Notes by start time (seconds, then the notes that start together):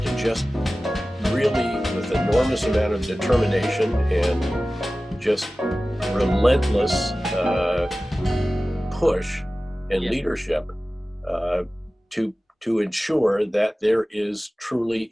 Already playing: F#4 B4
0.06 B1 F#3 A#3 B3 D#4, kick, snare, hi-hat pedal
0.25 snare
0.35 C#2, brush sweep, kick, snare
0.54 F3 G#3 B3 D4
0.65 F2, kick, snare, hi-hat pedal
0.84 F4 A#4 C#5, snare
0.94 F#2, brush sweep, kick, snare
1.24 G#2 F3 G#3 A#3 D#4 D#5, kick, snare, hi-hat pedal
1.44 D#5, snare
1.54 F2 G#4 A#4 F5, brush sweep, kick, snare
1.72 F3 G#3 A#3 D#4, muted upright bass stroke
1.84 F#2, kick, snare, hi-hat pedal
2.03 snare
2.14 A#2 E3 G#3 A#3 C#4 G#4 C#5 F5, brush sweep, kick, snare
2.32 G#4 C#5 E5, kick, ride
2.43 G#2, hi-hat pedal
2.62 G4 A#4 D#5, kick, snare
2.72 D#2, brush sweep, kick, snare
3.01 G2, hi-hat pedal
3.19 G#2 F#3 A#3 B3 F4 C#5, snare
3.32 G#2 F#4 B4 D#5, brush sweep, kick, crash
3.62 A#4 B4 F5, snare, hi-hat pedal
3.81 snare
3.92 C#2 C#5, brush sweep, kick
3.96 F#4 G#4
4.22 B3 G#4, snare, hi-hat pedal
4.41 F3 G#3 A#3 C#4, snare
4.52 A#1 C#4 F4 A#4, brush sweep, kick
4.81 F4 G#4 C#5, snare, hi-hat pedal
5.11 G1, brush sweep, kick
5.42 snare, hi-hat pedal
5.59 F#3 A#3 B3 D#4 F#4 A#4 C#5
5.71 G#1, brush sweep, kick
6.00 F#4 B4 D#5, snare, hi-hat pedal
6.18 C2 F#3 G#3 B3 D#4, snare
6.28 C#2 G#4 B4 F5, brush sweep, kick
6.51 F#3 G#3 B3 C#4
6.62 snare, hi-hat pedal
6.71 F#2
6.79 F2 F#5
6.90 A#1 F3 G#3 G#4 C#5 F5, brush sweep, kick
6.94 A#3 C#4
7.25 G#5, snare, hi-hat pedal
7.44 F3 A3 B3 D4 G5
7.48 B4 D5
7.57 G1, brush sweep, kick
7.78 kick
7.91 snare, hi-hat pedal
8.01 B1
8.12 F1, kick, snare
8.18 F#2 F#3
8.24 F#1 G#3 A#3 F#5, kick, crash
8.30 D#4
8.59 F#4
8.67 A#4
8.76 D#5
8.84 F#5
8.94 A#5
9.05 D#6
9.17 F#6